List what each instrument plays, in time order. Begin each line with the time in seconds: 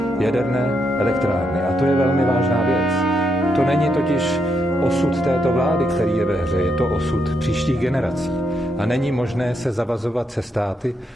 Already playing: tuba C#2, trombone A#3, flugelhorn F5
0.14 trombone G#3, trombone section G#4, french horn section C#5, flugelhorn F5
0.98 trombone C4
1.36 tuba F#2, trombone C#4, trombone section F#4, french horn section A#4, flugelhorn F#5
2.17 trombone D#4
2.58 trombone section D#4, flugelhorn F#5
3.01 flugelhorn F#5
3.42 trombone F4, flugelhorn F5
3.82 tuba F2, trombone D#4, trombone section F4, french horn section C5, flugelhorn F5
4.70 trombone C#4
5.14 trombone section F4, trombone F4, french horn section C5, flugelhorn F5
5.57 flugelhorn D#5
6.00 flugelhorn D#5
6.41 tuba D#2, trombone section F#4, french horn section C5
6.84 french horn section A#4
7.32 french horn section C5
7.77 tuba F2, trombone D#4, trombone section F4, french horn section C5, flugelhorn F5
8.75 trombone C4
9.27 tuba A#1, trombone A#3, trombone section F4, french horn section A#4, flugelhorn F5